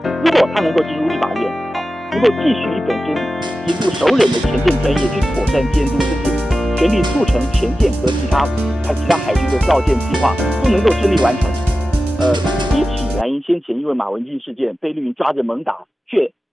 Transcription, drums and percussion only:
3.41 snare
3.67 snare
3.80 snare
3.93 snare
4.18 snare
4.31 snare
4.44 kick, crash
4.57 closed hi-hat
4.70 closed hi-hat
4.83 closed hi-hat
4.96 snare
5.21 kick, closed hi-hat
5.34 snare, closed hi-hat
5.47 kick, closed hi-hat
5.73 kick, closed hi-hat
5.86 closed hi-hat
5.99 snare
6.25 closed hi-hat
6.38 closed hi-hat
6.51 kick, closed hi-hat
6.77 closed hi-hat
6.89 closed hi-hat
7.02 snare
7.28 kick, closed hi-hat
7.41 snare, closed hi-hat
7.53 kick, closed hi-hat
7.80 kick, closed hi-hat
7.93 closed hi-hat
8.06 snare
8.19 closed hi-hat
8.31 kick, closed hi-hat
8.45 closed hi-hat
8.58 closed hi-hat
8.84 closed hi-hat
8.96 closed hi-hat
9.09 snare
9.23 closed hi-hat
9.35 kick, closed hi-hat
9.48 snare, closed hi-hat
9.61 kick, closed hi-hat
9.75 closed hi-hat
9.87 kick, closed hi-hat
10.00 closed hi-hat
10.13 snare
10.38 closed hi-hat
10.51 closed hi-hat
10.64 kick, closed hi-hat
10.77 closed hi-hat
10.90 closed hi-hat
11.03 closed hi-hat
11.16 snare
11.29 closed hi-hat
11.41 kick, closed hi-hat
11.54 snare, closed hi-hat
11.67 kick, closed hi-hat
11.80 closed hi-hat
11.93 kick, closed hi-hat
12.06 closed hi-hat
12.19 snare
12.32 snare
12.45 snare
12.58 snare
12.71 kick, closed hi-hat
12.84 closed hi-hat
12.97 closed hi-hat
13.10 closed hi-hat

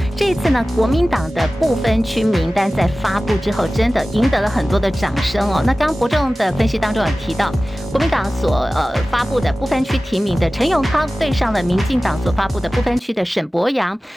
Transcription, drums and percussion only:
0.11 snare, closed hi-hat
0.21 open hi-hat, ride, shaker
0.35 closed hi-hat
0.44 kick, snare, clap, closed hi-hat, ride, shaker
0.69 open hi-hat, ride, shaker
0.82 snare, closed hi-hat
0.91 kick, closed hi-hat, ride, shaker
1.15 kick, open hi-hat, ride, shaker
1.29 closed hi-hat
1.39 kick, snare, clap, closed hi-hat, ride, shaker
1.53 closed hi-hat
1.63 open hi-hat, ride, shaker
1.76 snare, open hi-hat
1.87 kick, closed hi-hat, ride, shaker
2.00 closed hi-hat
2.10 open hi-hat, ride, shaker
2.24 snare, closed hi-hat
2.34 kick, snare, clap, closed hi-hat, ride, shaker
2.58 open hi-hat, ride, shaker
2.70 closed hi-hat
2.81 kick, closed hi-hat, ride, shaker
3.05 snare, open hi-hat, ride, shaker
3.18 closed hi-hat
3.28 kick, snare, clap, closed hi-hat, ride, shaker
3.41 snare, closed hi-hat
3.52 snare, open hi-hat, ride, shaker
3.59 snare, shaker
3.66 snare, closed hi-hat, shaker
3.70 snare, shaker
3.76 kick, closed hi-hat, ride, shaker
3.89 snare, closed hi-hat
3.99 open hi-hat, ride, shaker
4.13 closed hi-hat
4.23 kick, snare, clap, closed hi-hat, ride, shaker
4.36 closed hi-hat
4.46 open hi-hat, ride, shaker
4.60 snare, closed hi-hat
4.70 kick, clap, closed hi-hat, ride, shaker
4.84 closed hi-hat
4.93 kick, snare, open hi-hat, ride, shaker
5.07 closed hi-hat
5.17 kick, snare, clap, closed hi-hat, ride, shaker
5.31 closed hi-hat
5.41 snare, open hi-hat, ride, shaker
5.54 snare, open hi-hat, shaker
5.64 kick, closed hi-hat, ride, shaker
5.78 closed hi-hat
5.88 open hi-hat, ride, shaker
6.02 snare, closed hi-hat
6.12 kick, snare, clap, closed hi-hat, ride, shaker
6.36 open hi-hat, ride, shaker
6.48 closed hi-hat
6.59 kick, closed hi-hat, ride, shaker
6.83 snare, open hi-hat, ride, shaker
6.96 closed hi-hat
7.06 kick, snare, clap, closed hi-hat, ride, shaker
7.20 snare, closed hi-hat
7.30 snare, open hi-hat, ride, shaker
7.43 closed hi-hat
7.53 kick, closed hi-hat, ride, shaker
7.67 snare, closed hi-hat
7.77 open hi-hat, ride, shaker
7.91 closed hi-hat
8.00 kick, snare, clap, closed hi-hat, ride, shaker
8.24 open hi-hat, ride, shaker
8.37 snare, closed hi-hat
8.48 kick, closed hi-hat, ride, shaker
8.71 kick, open hi-hat, ride, shaker
8.85 closed hi-hat
8.95 kick, snare, clap, closed hi-hat, ride, shaker
9.09 closed hi-hat
9.19 open hi-hat, ride, shaker
9.32 snare, open hi-hat
9.43 kick, closed hi-hat, ride, shaker
9.56 closed hi-hat
9.66 open hi-hat, ride, shaker
9.80 snare, closed hi-hat
9.90 kick, snare, clap, closed hi-hat, ride, shaker
10.13 open hi-hat, ride, shaker
10.27 closed hi-hat
10.36 kick, closed hi-hat, ride, shaker
10.61 snare, open hi-hat, ride, shaker
10.74 closed hi-hat
10.84 kick, snare, clap, closed hi-hat, ride, shaker
10.98 snare, closed hi-hat
11.08 snare, open hi-hat, ride, shaker
11.21 closed hi-hat
11.31 kick, closed hi-hat, ride, shaker
11.45 snare, closed hi-hat
11.55 open hi-hat, ride, shaker
11.69 closed hi-hat
11.79 kick, snare, clap, closed hi-hat, ride, shaker
11.92 closed hi-hat
12.02 open hi-hat, ride, shaker
12.16 snare, closed hi-hat
12.26 kick, closed hi-hat, ride, shaker
12.50 kick, open hi-hat, ride, shaker
12.63 closed hi-hat
12.73 kick, snare, clap, closed hi-hat, ride, shaker
12.87 closed hi-hat

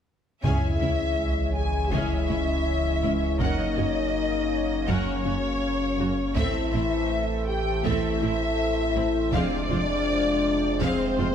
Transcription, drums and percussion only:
0.44 taiko
1.92 taiko
3.40 taiko
4.88 taiko
6.37 taiko
7.85 taiko
9.33 taiko
10.81 taiko
11.18 taiko high

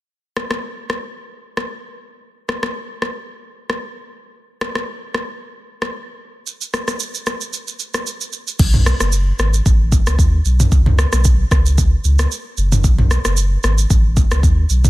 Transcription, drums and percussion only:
0.37 cross-stick
0.51 cross-stick
0.90 cross-stick
1.57 cross-stick
2.49 cross-stick
2.63 cross-stick
3.02 cross-stick
3.70 cross-stick
4.61 cross-stick
4.75 cross-stick
5.15 cross-stick
5.82 cross-stick
6.47 shaker
6.61 shaker
6.74 cross-stick, shaker
6.88 cross-stick, shaker
7.00 shaker
7.15 shaker
7.26 cross-stick, shaker
7.41 shaker
7.53 shaker
7.68 shaker
7.80 shaker
7.94 cross-stick, shaker
8.07 shaker
8.21 shaker
8.33 shaker
8.48 shaker
8.59 kick, crash, shaker
8.74 mid tom
8.86 cross-stick, shaker
9.00 cross-stick, shaker
9.12 shaker
9.39 cross-stick, shaker
9.54 shaker
9.66 kick, shaker
9.92 kick, shaker
10.07 cross-stick, shaker
10.19 kick, shaker
10.45 shaker
10.60 mid tom, shaker
10.72 kick, shaker
10.86 mid tom
10.99 cross-stick, shaker
11.13 cross-stick, shaker
11.25 kick, shaker
11.51 kick, cross-stick, shaker
11.66 shaker
11.78 kick, shaker
12.04 shaker
12.19 cross-stick, shaker
12.32 shaker
12.57 shaker
12.72 mid tom, shaker
12.84 kick, shaker
12.99 mid tom
13.11 cross-stick, shaker
13.25 cross-stick, shaker
13.37 shaker
13.64 cross-stick, shaker
13.78 shaker
13.90 kick, shaker
14.17 kick, shaker
14.31 cross-stick, shaker
14.43 kick, shaker
14.70 shaker
14.85 mid tom, shaker

